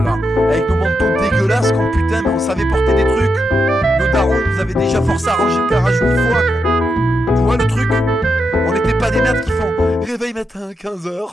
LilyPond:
<<
  \new Staff \with { instrumentName = "Clarinet" } { \time 4/4 \key a \minor \tempo 4 = 191 e'32 f'32 e'16 a'4 a'4 c''4 d''8 | c''8 b'8 a'8 e'2 r8 | e'8 a'4 a'4 c''4 d''8 | e''8 c''8 a'8 g'4~ g'32 r4 r16. |
e'8 gis'4 gis'8 a'8 b'4 c''8 | b'8 a'8 gis'8 e'2 r8 | a'8 g'8 g'8 a'8 c''8 b'4 a'8~ | a'8 c''8 c''8 b'8 a'4. r8 | }
  \new Staff \with { instrumentName = "Upright piano" } { \time 4/4 \key a \minor r4 <c' e' a'>8 r4. <c' e' a'>8 r8 | r4 <c' e' a'>8 r4. <c' e' a'>8 r8 | r4 <c' e' g'>8 r4. <c' e' g'>8 r8 | r4 <c' e' a'>8 r4. <c' e' g'>8 r8 |
r4 <b e' gis'>8 r4. <b e' gis'>8 r8 | r4 <b e' gis'>8 r4. <b e' gis'>8 r8 | r4 <c' e' a'>8 r4. <c' e' a'>8 r8 | r4 <c' e' b'>8 r4. <c' e' a'>8 r8 | }
  \new Staff \with { instrumentName = "Upright bass" } { \clef bass \time 4/4 \key a \minor a,,2 e,4 e,4 | a,,2 e,4 e,4 | c,2 g,4 g,4 | c,2 g,8 a,,8 g,,8 e,,8 |
e,2 b,,4 b,,4 | e,2 b,,4 b,,4 | a,,2 e,4 e,4 | a,,2 e,4 e,4 | }
>>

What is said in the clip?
là. Avec nos manteaux dégueulasses, con, putain, mais on savait porter des trucs. Nos darons, ils nous avaient déjà forcé à ranger le garage huit fois, con. Tu vois le truc? On n'était pas des merdes qui font réveil matin 15h.